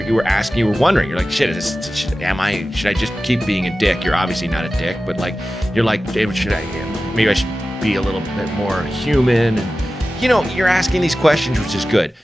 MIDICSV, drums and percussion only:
0, 0, Header, 1, 2, 480
1, 0, Start_track
1, 0, Key_signature, 1, "minor"
1, 0, Tempo, 443459
1, 1289, Time_signature, 4, 2, 24, 8
1, 6084, Tempo, 438596
1, 13033, End_track
2, 0, Start_track
2, 0, Title_t, "Drums"
2, 321, Note_on_c, 9, 36, 110
2, 321, Note_on_c, 9, 42, 78
2, 429, Note_off_c, 9, 36, 0
2, 430, Note_off_c, 9, 42, 0
2, 563, Note_on_c, 9, 36, 80
2, 671, Note_off_c, 9, 36, 0
2, 805, Note_on_c, 9, 42, 69
2, 813, Note_on_c, 9, 38, 115
2, 913, Note_off_c, 9, 42, 0
2, 921, Note_off_c, 9, 38, 0
2, 1045, Note_on_c, 9, 36, 77
2, 1153, Note_off_c, 9, 36, 0
2, 1288, Note_on_c, 9, 36, 116
2, 1290, Note_on_c, 9, 42, 66
2, 1396, Note_off_c, 9, 36, 0
2, 1398, Note_off_c, 9, 42, 0
2, 1780, Note_on_c, 9, 42, 63
2, 1789, Note_on_c, 9, 38, 100
2, 1888, Note_off_c, 9, 42, 0
2, 1897, Note_off_c, 9, 38, 0
2, 2254, Note_on_c, 9, 36, 114
2, 2255, Note_on_c, 9, 42, 72
2, 2362, Note_off_c, 9, 36, 0
2, 2363, Note_off_c, 9, 42, 0
2, 2493, Note_on_c, 9, 36, 74
2, 2601, Note_off_c, 9, 36, 0
2, 2738, Note_on_c, 9, 42, 66
2, 2746, Note_on_c, 9, 38, 110
2, 2846, Note_off_c, 9, 42, 0
2, 2855, Note_off_c, 9, 38, 0
2, 2972, Note_on_c, 9, 36, 77
2, 3081, Note_off_c, 9, 36, 0
2, 3209, Note_on_c, 9, 36, 116
2, 3210, Note_on_c, 9, 49, 92
2, 3318, Note_off_c, 9, 36, 0
2, 3319, Note_off_c, 9, 49, 0
2, 3690, Note_on_c, 9, 42, 72
2, 3698, Note_on_c, 9, 38, 110
2, 3798, Note_off_c, 9, 42, 0
2, 3806, Note_off_c, 9, 38, 0
2, 3945, Note_on_c, 9, 38, 31
2, 4053, Note_off_c, 9, 38, 0
2, 4171, Note_on_c, 9, 36, 115
2, 4174, Note_on_c, 9, 42, 80
2, 4279, Note_off_c, 9, 36, 0
2, 4283, Note_off_c, 9, 42, 0
2, 4408, Note_on_c, 9, 36, 85
2, 4516, Note_off_c, 9, 36, 0
2, 4651, Note_on_c, 9, 42, 76
2, 4660, Note_on_c, 9, 38, 103
2, 4759, Note_off_c, 9, 42, 0
2, 4768, Note_off_c, 9, 38, 0
2, 4888, Note_on_c, 9, 36, 78
2, 4996, Note_off_c, 9, 36, 0
2, 5029, Note_on_c, 9, 38, 32
2, 5128, Note_on_c, 9, 36, 116
2, 5137, Note_off_c, 9, 38, 0
2, 5137, Note_on_c, 9, 42, 76
2, 5236, Note_off_c, 9, 36, 0
2, 5245, Note_off_c, 9, 42, 0
2, 5607, Note_on_c, 9, 42, 68
2, 5616, Note_on_c, 9, 38, 111
2, 5716, Note_off_c, 9, 42, 0
2, 5724, Note_off_c, 9, 38, 0
2, 6084, Note_on_c, 9, 36, 114
2, 6094, Note_on_c, 9, 42, 77
2, 6193, Note_off_c, 9, 36, 0
2, 6204, Note_off_c, 9, 42, 0
2, 6576, Note_on_c, 9, 42, 67
2, 6585, Note_on_c, 9, 38, 119
2, 6686, Note_off_c, 9, 42, 0
2, 6695, Note_off_c, 9, 38, 0
2, 6811, Note_on_c, 9, 48, 64
2, 6921, Note_off_c, 9, 48, 0
2, 6933, Note_on_c, 9, 43, 91
2, 7042, Note_off_c, 9, 43, 0
2, 7046, Note_on_c, 9, 36, 113
2, 7049, Note_on_c, 9, 49, 126
2, 7156, Note_off_c, 9, 36, 0
2, 7159, Note_off_c, 9, 49, 0
2, 7294, Note_on_c, 9, 51, 80
2, 7403, Note_off_c, 9, 51, 0
2, 7530, Note_on_c, 9, 51, 105
2, 7538, Note_on_c, 9, 38, 114
2, 7639, Note_off_c, 9, 51, 0
2, 7648, Note_off_c, 9, 38, 0
2, 7766, Note_on_c, 9, 51, 72
2, 7876, Note_off_c, 9, 51, 0
2, 7998, Note_on_c, 9, 51, 113
2, 8004, Note_on_c, 9, 36, 123
2, 8107, Note_off_c, 9, 51, 0
2, 8113, Note_off_c, 9, 36, 0
2, 8245, Note_on_c, 9, 51, 85
2, 8354, Note_off_c, 9, 51, 0
2, 8480, Note_on_c, 9, 51, 106
2, 8488, Note_on_c, 9, 38, 118
2, 8589, Note_off_c, 9, 51, 0
2, 8598, Note_off_c, 9, 38, 0
2, 8719, Note_on_c, 9, 51, 77
2, 8723, Note_on_c, 9, 36, 103
2, 8828, Note_off_c, 9, 51, 0
2, 8833, Note_off_c, 9, 36, 0
2, 8963, Note_on_c, 9, 51, 107
2, 9072, Note_off_c, 9, 51, 0
2, 9199, Note_on_c, 9, 51, 81
2, 9308, Note_off_c, 9, 51, 0
2, 9447, Note_on_c, 9, 51, 104
2, 9456, Note_on_c, 9, 38, 106
2, 9557, Note_off_c, 9, 51, 0
2, 9566, Note_off_c, 9, 38, 0
2, 9685, Note_on_c, 9, 51, 67
2, 9795, Note_off_c, 9, 51, 0
2, 9929, Note_on_c, 9, 36, 125
2, 9929, Note_on_c, 9, 51, 101
2, 10038, Note_off_c, 9, 36, 0
2, 10038, Note_off_c, 9, 51, 0
2, 10174, Note_on_c, 9, 51, 77
2, 10284, Note_off_c, 9, 51, 0
2, 10405, Note_on_c, 9, 51, 103
2, 10414, Note_on_c, 9, 38, 116
2, 10514, Note_off_c, 9, 51, 0
2, 10523, Note_off_c, 9, 38, 0
2, 10648, Note_on_c, 9, 36, 93
2, 10649, Note_on_c, 9, 51, 77
2, 10757, Note_off_c, 9, 36, 0
2, 10758, Note_off_c, 9, 51, 0
2, 10878, Note_on_c, 9, 57, 101
2, 10885, Note_on_c, 9, 36, 112
2, 10987, Note_off_c, 9, 57, 0
2, 10995, Note_off_c, 9, 36, 0
2, 11118, Note_on_c, 9, 51, 82
2, 11228, Note_off_c, 9, 51, 0
2, 11361, Note_on_c, 9, 51, 103
2, 11369, Note_on_c, 9, 38, 109
2, 11470, Note_off_c, 9, 51, 0
2, 11479, Note_off_c, 9, 38, 0
2, 11609, Note_on_c, 9, 51, 77
2, 11718, Note_off_c, 9, 51, 0
2, 11845, Note_on_c, 9, 36, 124
2, 11845, Note_on_c, 9, 51, 114
2, 11954, Note_off_c, 9, 51, 0
2, 11955, Note_off_c, 9, 36, 0
2, 12091, Note_on_c, 9, 51, 89
2, 12201, Note_off_c, 9, 51, 0
2, 12221, Note_on_c, 9, 38, 32
2, 12331, Note_off_c, 9, 38, 0
2, 12332, Note_on_c, 9, 51, 107
2, 12341, Note_on_c, 9, 38, 110
2, 12442, Note_off_c, 9, 51, 0
2, 12450, Note_off_c, 9, 38, 0
2, 12566, Note_on_c, 9, 36, 109
2, 12567, Note_on_c, 9, 57, 104
2, 12676, Note_off_c, 9, 36, 0
2, 12676, Note_off_c, 9, 57, 0
2, 13033, End_track
0, 0, End_of_file